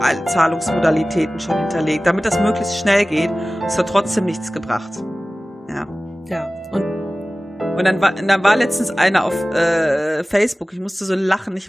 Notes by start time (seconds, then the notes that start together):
Already playing: G2 G3 B3 F4 G5
0.26 F5
0.66 D2 B4 D5 F5
1.49 G3 B3 F4 B4 D5 G5
2.32 F2 A4 C5 F5
3.16 F3 A3 E4 E5
3.61 C5 E5 A5
4.05 A2
4.96 G3 A3 C4
5.88 E2
6.32 E5
6.74 E3 G#3 D4 G#4 B4 D5
7.60 E3 G#3 D4 G#4 B4 E5
8.45 E3 G#3 D4 G#4 B4 D5
9.29 D2 F4 A4 C5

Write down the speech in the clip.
alle Zahlungsmodalitäten schon hinterlegt, damit das möglichst schnell geht. Es hat trotzdem nichts gebracht. Ja. Ja, und und dann war, dann war letztens einer auf äh, Facebook, ich musste so lachen, ich